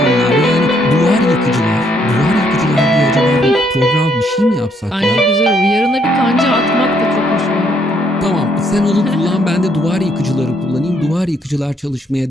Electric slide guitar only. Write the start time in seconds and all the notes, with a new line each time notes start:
0.06 B4
0.32 A4
0.44 B4
0.69 B4
2.78 E5
3.17 B4
3.43 G4
3.55 B4
3.82 B4
5.03 B4
5.18 D5
5.46 G5
6.39 E5
6.53 E5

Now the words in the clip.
onlar. Yani duvar yıkıcılar. Duvar yıkıcılar diye acaba bir program bir şey mi yapsak Bence ya? Bence güzel olur. Yarına bir kanca atmak da çok hoşuma gitti. Tamam sen onu kullan ben de duvar yıkıcıları kullanayım. Duvar yıkıcılar çalışmaya